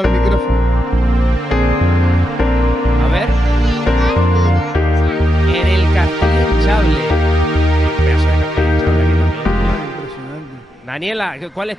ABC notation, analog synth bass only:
X:1
M:4/4
L:1/16
Q:1/4=102
K:Bbmix
V:1 name="Analog synth bass" clef=bass
B,,,3 B,,,3 B,,,4 B,,,2 F,,4 | B,,,3 B,,,3 B,,,4 B,,,2 F,,4 | E,,3 E,,3 E,,4 E,,2 B,,,4 | E,,3 E,,3 E,,4 E,,2 =E,,4 |
F,,,2 z12 z2 |]